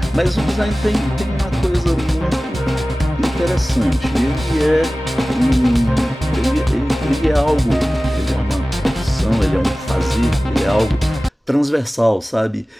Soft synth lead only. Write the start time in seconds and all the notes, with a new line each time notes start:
2.21 C5
2.32 C5
2.55 A#4
5.87 C5
5.98 C5
6.44 C5
6.56 C5
7.71 D#5
9.54 C5
9.65 C5
9.88 A#4